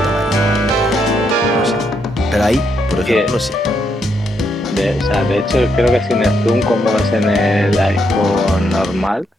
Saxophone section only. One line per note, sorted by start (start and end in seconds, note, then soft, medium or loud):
0.00 0.30 G3 medium
0.00 0.30 D4 medium
0.00 0.30 E4 medium
0.00 0.30 A4 medium
0.33 0.67 G3 medium
0.33 0.67 D4 medium
0.33 0.67 E4 medium
0.33 0.67 B4 medium
0.69 0.93 E3 medium
0.69 0.93 A3 medium
0.69 0.91 C4 medium
0.69 0.93 G4 medium
0.92 1.30 G3 medium
0.92 1.29 C4 medium
0.92 1.30 E4 medium
0.92 1.29 A4 loud
1.29 1.99 G#3 medium
1.29 1.99 D4 medium
1.29 1.99 F4 medium
1.29 1.99 A#4 medium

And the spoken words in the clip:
tamaño. no sé. Pero ahí por ejemplo, sí. De, o sea, de hecho, creo que sin el zoom, como es en el iPhone normal,